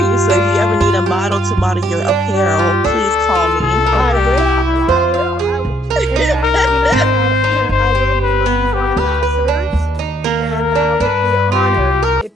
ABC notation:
X:1
M:4/4
L:1/8
Q:1/4=118
K:Gphr
V:1 name="Trumpet"
F6 z2 | z G2 =A3 A2 | G2 =E F2 z3 | z B2 c3 c2 |
=B2 G B2 z3 | z B2 =B2 G2 _B |]
V:2 name="Cuban tres"
G D2 F G F2 G | D2 F D2 F2 B- | B =E2 c f A2 B | E2 G C2 E2 G- |
G =B,2 G =B D2 E | B,2 D D2 F2 B |]
V:3 name="Upright bass" clef=bass
G,,3 G,,3 G,,2- | G,,3 D,,3 C,,2- | C,,3 F,,3 C,,2- | C,,3 A,,,3 G,,,2- |
G,,,3 D,,3 E,,2- | E,,3 G,,3 C,,2 |]